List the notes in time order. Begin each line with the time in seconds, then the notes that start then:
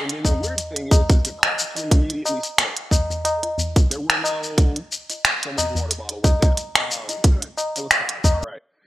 0.09 closed hi-hat
0.25 kick, tabla na, tabla ge, shaker
0.43 tabla ge, shaker
0.58 closed hi-hat, shaker
0.76 closed hi-hat
0.91 kick, tabla na, tabla ge, shaker
1.10 kick, closed hi-hat, tabla na, shaker
1.25 closed hi-hat, shaker
1.43 finger snap, closed hi-hat, tabla na
1.59 shaker
1.76 closed hi-hat, tabla tin, shaker
1.91 kick, closed hi-hat, shaker
2.10 closed hi-hat
2.25 tabla na, shaker
2.43 closed hi-hat, shaker
2.58 finger snap, closed hi-hat, shaker
2.77 closed hi-hat
2.91 kick, tabla na, tabla ge, shaker
3.10 tabla ge, shaker
3.25 closed hi-hat, tabla na, shaker
3.43 closed hi-hat, tabla tin
3.58 tabla ge, shaker
3.76 kick, closed hi-hat, shaker
3.91 closed hi-hat, shaker
4.10 finger snap, closed hi-hat
4.24 tabla na, shaker
4.43 shaker
4.58 kick, closed hi-hat, shaker
4.76 closed hi-hat
4.92 shaker
5.10 closed hi-hat, tabla tin, shaker
5.25 finger snap, closed hi-hat, shaker
5.43 closed hi-hat
5.58 tabla na, tabla ge, shaker
5.75 tabla ge, shaker
5.91 closed hi-hat, shaker
6.09 closed hi-hat
6.24 kick, tabla na, tabla ge, shaker
6.42 kick, closed hi-hat, tabla na, shaker
6.57 closed hi-hat, shaker
6.75 finger snap, closed hi-hat, tabla na
6.91 shaker
7.09 closed hi-hat, tabla tin, shaker
7.24 kick, closed hi-hat, shaker
7.42 closed hi-hat
7.57 tabla na, shaker
7.76 closed hi-hat, shaker
7.91 finger snap, closed hi-hat, shaker
8.09 closed hi-hat
8.24 kick, tabla na, tabla ge, shaker